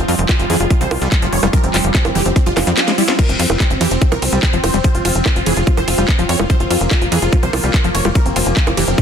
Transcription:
Already playing: F3 G3
0.08 F2 F4, open hi-hat
0.19 F1, closed hi-hat
0.29 G3 F4, kick, clap, closed hi-hat, high bongo
0.39 F1 F4, closed hi-hat
0.50 F2 E3 G#4, open hi-hat
0.60 F1 F4, closed hi-hat
0.70 F3 F4, kick, closed hi-hat
0.81 C2 F3 C5, closed hi-hat
0.91 C2 F4, open hi-hat, high bongo
1.01 C2 G3 F4, closed hi-hat
1.12 F3, kick, clap, closed hi-hat
1.22 F1 F3 F4, closed hi-hat
1.33 F1 C#5, open hi-hat
1.43 F1 G3 F4, closed hi-hat, high bongo
1.53 F3 A#4, kick, closed hi-hat
1.64 F1 C4, closed hi-hat
1.74 F1 C4 F4, clap, open hi-hat
1.84 F1, closed hi-hat
1.95 G3 C4, kick, clap, closed hi-hat
2.05 F1 C4, closed hi-hat, high bongo
2.15 F1 E3 G4, open hi-hat
2.26 F1 C4, closed hi-hat
2.36 F3 C4, kick, closed hi-hat, swell
2.46 F1 F3 F4, closed hi-hat
2.57 F1 E3 C4, snare, open hi-hat, high bongo
2.67 F2 F3 C4, closed hi-hat
2.77 snare, clap, closed hi-hat
2.88 G#3 C4, snare, closed hi-hat
2.98 G3 E4, open hi-hat
3.08 C4 F4, snare, closed hi-hat
3.19 F3 C4 A#4, kick, closed hi-hat, crash
3.29 F1 C4, closed hi-hat
3.39 F2 C4 F4, open hi-hat, ride
3.50 F1, closed hi-hat, high bongo
3.60 G3 C4, kick, clap, closed hi-hat
3.70 F1 C4, closed hi-hat
3.81 F2 E3 G4, open hi-hat, ride
3.91 F1 C4, closed hi-hat
4.01 F3 C4, kick, closed hi-hat
4.12 C2 F3 A#4, closed hi-hat, high bongo
4.22 C2 C4, open hi-hat, ride
4.33 C2 G3 C4, closed hi-hat
4.43 kick, clap, closed hi-hat
4.53 F1 F3 C4, closed hi-hat
4.64 F1 C5, open hi-hat, ride, high bongo
4.74 F1 G3 C4, closed hi-hat
4.84 F3 C5, kick, closed hi-hat
4.95 F1 F4, closed hi-hat
5.05 F1 F4, open hi-hat, ride
5.15 F1, closed hi-hat
5.26 G3 F4, kick, clap, closed hi-hat, high bongo
5.36 F1 F4, closed hi-hat
5.46 F1 E3 G#4, open hi-hat, ride
5.57 F1 F4, closed hi-hat
5.67 F3 F4, kick, closed hi-hat
5.77 F1 F3 C5, closed hi-hat, high bongo
5.88 F1 F4, open hi-hat, ride
5.98 F1 G3 F4, closed hi-hat
6.08 kick, clap, closed hi-hat
6.19 F1 F3 F4, closed hi-hat
6.29 F2 C#5, open hi-hat, ride
6.39 F1 G3 F4, high bongo
6.50 F3 A#3 C5, kick, closed hi-hat
6.60 F1 F4, closed hi-hat
6.70 F2 F4, open hi-hat, ride
6.81 F1, closed hi-hat
6.91 G3 F4, kick, clap, closed hi-hat, high bongo
7.01 F1 F4, closed hi-hat
7.12 F2 E3 G#4, open hi-hat, ride
7.22 F1 F4, closed hi-hat
7.32 F3 F4, kick, closed hi-hat
7.43 C2 F3 C5, closed hi-hat
7.53 C2 F4, open hi-hat, ride, high bongo
7.64 C2 G3 F4, closed hi-hat
7.74 F3, kick, clap, closed hi-hat
7.84 F1 F3 F4, closed hi-hat
7.95 F1 C#5, open hi-hat, ride
8.05 F1 G3 F4, closed hi-hat, high bongo
8.15 F3 A#4, kick, closed hi-hat
8.26 F1 C4, closed hi-hat
8.36 F1 C4 F4, open hi-hat, ride
8.46 F1, closed hi-hat
8.57 G3 C4, kick, clap, closed hi-hat
8.67 F1 C4, closed hi-hat, high bongo
8.77 F1 E3 G4, open hi-hat, ride
8.88 F1 C4, closed hi-hat
8.98 F3 C4, kick, closed hi-hat

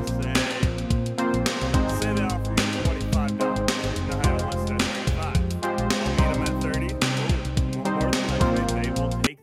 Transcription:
Already playing: A#2 A#3 C4 F4 C5
0.07 A#1, closed hi-hat
0.23 closed hi-hat
0.35 snare, closed hi-hat
0.51 closed hi-hat
0.63 A#1, kick, closed hi-hat
0.78 closed hi-hat
0.90 A#2, kick, closed hi-hat
1.06 closed hi-hat
1.18 A#3 C4 F4 C5, closed hi-hat
1.34 A#1, closed hi-hat
1.46 snare, closed hi-hat
1.61 C2, closed hi-hat
1.73 G#1 G#2 G#3 C4 D#4 C5, kick, closed hi-hat
1.89 G1, closed hi-hat
2.02 G#1, closed hi-hat
2.17 closed hi-hat
2.30 G#1, closed hi-hat
2.45 closed hi-hat
2.57 G#2, snare, closed hi-hat
2.73 closed hi-hat
2.85 kick, closed hi-hat
3.00 G#1, closed hi-hat
3.13 G#2, kick, closed hi-hat
3.28 closed hi-hat
3.40 G#3 C4 D#4 C5, closed hi-hat
3.56 G#1, closed hi-hat
3.68 snare, closed hi-hat
3.83 G#1, closed hi-hat
3.96 F1, closed hi-hat
4.11 G1, closed hi-hat
4.23 F1 G#3 F4 G4 C5, kick, closed hi-hat
4.39 closed hi-hat
4.52 F1, closed hi-hat
4.67 closed hi-hat
4.79 snare, closed hi-hat
4.95 closed hi-hat
5.07 F1, kick, closed hi-hat
5.22 closed hi-hat
5.35 F2, kick, closed hi-hat
5.51 closed hi-hat
5.62 G#3 F4 G4 C5, closed hi-hat
5.78 A#1, closed hi-hat
5.90 snare, closed hi-hat
6.06 C2, closed hi-hat
6.18 C2 C3 G3 C4 D#4 C5, kick, closed hi-hat
6.34 A#1, closed hi-hat
6.46 C2, closed hi-hat
6.61 closed hi-hat
6.74 C2, closed hi-hat
6.89 closed hi-hat
7.01 C3, snare, closed hi-hat
7.17 closed hi-hat
7.29 kick, closed hi-hat
7.45 C2, closed hi-hat
7.57 C3, kick, closed hi-hat
7.73 closed hi-hat
7.85 G3 C4 D#4 C5, closed hi-hat
8.00 C2, closed hi-hat
8.13 snare, closed hi-hat
8.28 C2, closed hi-hat
8.40 A#1 A#2 A#3 C4 F4 C5, kick, closed hi-hat
8.56 G#1, closed hi-hat
8.68 A#1, closed hi-hat
8.84 closed hi-hat
8.96 A#1, closed hi-hat
9.11 closed hi-hat

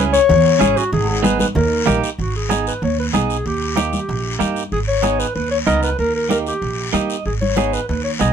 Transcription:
Already playing: C#2 C#4 E4 G#4
0.13 C#5, short guiro
0.29 E2, low conga, long guiro
0.59 G#1 C#4 E4 G#4, high conga, short guiro
0.77 F#4, short guiro
0.92 G#1 G#4, low conga, long guiro
1.09 G#4
1.23 B3 D#4 G#4 B4, high conga, short guiro
1.40 B4, high conga, short guiro
1.55 D#2 A#4, low conga, long guiro
1.86 A#1 A#3 D#4 G4, high conga, low conga, short guiro
2.04 short guiro
2.19 G#1 F#4, high conga, long guiro
2.36 G#4
2.49 B3 D#4 G#4, high conga, short guiro
2.67 B4, short guiro
2.82 D#2 C#5, high conga, long guiro
2.99 B4
3.13 B1 B3 D#4 G#4, high conga, short guiro
3.30 short guiro
3.46 D#2 G4, high conga, long guiro
3.76 A#3 D#4 G4, high conga, short guiro
3.93 high conga, short guiro
4.09 A#1, high conga, long guiro
4.39 G2 A#3 D#4 G4, high conga, short guiro
4.56 short guiro
4.72 G#1 G#4, high conga, long guiro
4.88 C#5
5.02 B3 D#4 G#4, high conga, short guiro
5.19 B4, short guiro
5.35 D#2 B4, high conga, long guiro
5.51 C#5
5.67 C#2 B3 D#4 A#4 D#5, high conga, short guiro
5.83 B4, short guiro
5.99 D#2 A#4, high conga, long guiro
6.15 A#4
6.29 A#3 D#4 G4 A#4, high conga, short guiro
6.47 G4, short guiro
6.62 A#1, high conga, long guiro
6.93 G2 A#3 D#4 G4 D#5, high conga, short guiro
7.10 short guiro
7.26 G#1 G#4, high conga, long guiro
7.41 C#5, high conga
7.56 B3 D#4 G#4, high conga, short guiro
7.73 B4, short guiro
7.88 D#2 B4, high conga, long guiro
8.04 C#5
8.20 B1 B3 D#4 G#4 D#5, high conga, short guiro

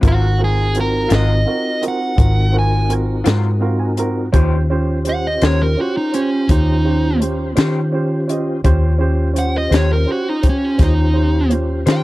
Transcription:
0.01 G#1 G#2 F#3 C4 D#4 F4 F#4 A#4, kick, closed hi-hat
0.08 F#4
0.38 C4 F4 F#4 A#4
0.44 G#4
0.75 C4 F4 F#4 A#4, closed hi-hat
0.80 A#4
1.09 G#1 G#2 F#3 C4 F4 F#4, snare, closed hi-hat
1.13 A#4 D#5
1.46 C4 F4 F#4 A#4
1.81 C4 F4 F#4 A#4, closed hi-hat
1.88 F#5
2.16 G#1 C4 F4 F#4 A#4, kick, closed hi-hat
2.52 C4 F4 F#4 A#4
2.59 G#5
2.89 C4 F4 F#4 A#4, closed hi-hat
3.24 G#2 F#3 C4 F4 F#4 A#4, snare, closed hi-hat
3.60 C4 F4 F#4 A#4 F5
3.79 G#5
3.97 C4 F4 F#4 A#4 A#5, closed hi-hat
4.32 D#2 D#3 C#4 F4 G4 C5, kick, closed hi-hat
4.70 C#4 F4 G4 C5
5.05 C#4 F4 G4 C5, closed hi-hat
5.09 F#5
5.27 D#5
5.42 D#2 D#3 C#4 F4 G4 A#4 C5 C#5, snare, closed hi-hat
5.63 A#4
5.77 C#4 F4 F#4 G4 C5
5.97 D#4
6.13 C#4 F4 G4 C5, closed hi-hat
6.49 D#2 C#4 D#4 F4 G4 C5, kick, closed hi-hat
6.85 C#4 F4 G4 C5
7.20 C#4 F4 G4 C5, closed hi-hat
7.56 D#3 C#4 F4 G4 C5, snare, closed hi-hat
7.92 C#4 F4 G4 C5
8.28 C#4 F4 G4 D#5, closed hi-hat
8.64 D#2 C#4 F4 G4 C5, kick, closed hi-hat
8.98 C#4 F4 G4 C5
9.34 C#4 F4 G4 C5, closed hi-hat
9.39 F#5
9.58 D#5
9.70 D#2 D#3 C#4 F4 G4 C5, closed hi-hat
9.74 C#5, snare
9.93 A#4
10.06 C#4 F4 G4 C5
10.12 F#4
10.29 D#4
10.43 C#4 F4 G4 C5, kick, closed hi-hat
10.49 C#4
10.78 D#2 C#4 F4 G4 C5, kick, snare, closed hi-hat
10.84 D#4
11.14 C#4 F4 G4 C5
11.50 C#4 F4 G4 C5, closed hi-hat
11.86 D#3 C#4 F4 G4 C5, snare, closed hi-hat
11.92 G5

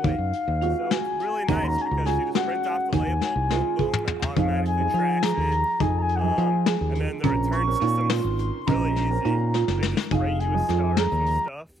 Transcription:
0.04 D#2 D#4 F5, kick, closed hi-hat
0.18 F#2
0.33 closed hi-hat
0.48 D#2
0.62 G#3 C4 F4 F#4, closed hi-hat
0.91 F#4 G#5, snare, closed hi-hat
1.20 closed hi-hat
1.47 D#2 G#3 C#4 D#4 F#4 A#5, kick, closed hi-hat
1.62 D#2 C6
1.68 A#5
1.78 G#5, closed hi-hat
1.85 A#5
1.91 C#2
2.06 G#3 C#4 F4 F#4 G#5, snare, closed hi-hat
2.34 G#3 C#4 F#4 F#5, snare, closed hi-hat
2.64 closed hi-hat
2.93 D#2 D#4 G#5, kick, closed hi-hat
3.07 D#2
3.21 snare
3.36 C2
3.50 G#3 C4 F4, snare
3.79 G#4, kick
3.93 mid tom
4.08 floor tom
4.22 floor tom
4.36 F2 F3 D#4 G#4 F5, kick, closed hi-hat
4.65 G#5, closed hi-hat
4.80 F3 D#4 G#4
4.94 F3 F4, closed hi-hat
5.23 G#4 A#5, snare, closed hi-hat
5.37 D#2
5.51 closed hi-hat
5.80 F2 F3 D#4 G#4 G#5, kick, closed hi-hat
5.98 G#5 A#5
6.09 closed hi-hat
6.15 F#5 G#5
6.23 F3 D#4 G#4
6.38 F3 F4, closed hi-hat
6.66 G#4, snare, closed hi-hat
6.81 D#2
6.95 closed hi-hat
7.24 A#1 C4 C#4 A#4 A#5, kick, closed hi-hat
7.52 C#6, closed hi-hat
7.67 C4 C#4 A#4
7.81 A#2 D#4, closed hi-hat
8.10 F4 C6, snare, closed hi-hat
8.24 G#1
8.39 closed hi-hat
8.67 A#1 C4 C#4 D#4 A#5, kick, closed hi-hat
8.96 snare, closed hi-hat
9.11 C4 C#4 A#4
9.25 A#2 D#4, closed hi-hat
9.54 F4, snare
9.68 F#1, snare
9.83 snare
9.97 snare
10.11 F1 F3 D#4 G#4 F5 G#5, kick, closed hi-hat
10.40 G#5, closed hi-hat
10.54 F3 D#4 G#4
10.69 F2 F4, snare, closed hi-hat
10.97 G#4 A#5, snare, closed hi-hat
11.12 D#2
11.26 closed hi-hat

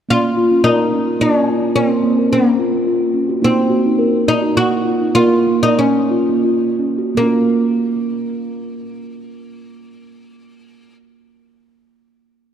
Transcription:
0.09 A#3 C#4 F4
0.37 F4
0.52 C#4
0.64 D#4 A#4
0.93 C#4
1.07 F4
1.20 A#3 C#4
1.48 F4
1.62 C#4
1.75 A#3 C4 A#4
2.03 A#3
2.18 A#4
2.32 A#3 C#4
2.59 F4
2.74 A#3
2.87 F4
3.14 C#4
3.29 F#4
3.42 A#3 C4 D#4
3.70 F#4
3.86 D#4
3.99 A#4
4.27 D#4
4.42 F#4
4.55 A#3 F#4
4.85 F4
5.02 D#4
5.15 A#3 F4 A#4
5.47 A#3
5.63 D#4 A#4
5.78 C#4
6.11 F4
6.29 A#3
6.45 F4
6.79 C#4
6.98 F#4
7.15 A#3
7.20 C#4 F4
7.28 A#4

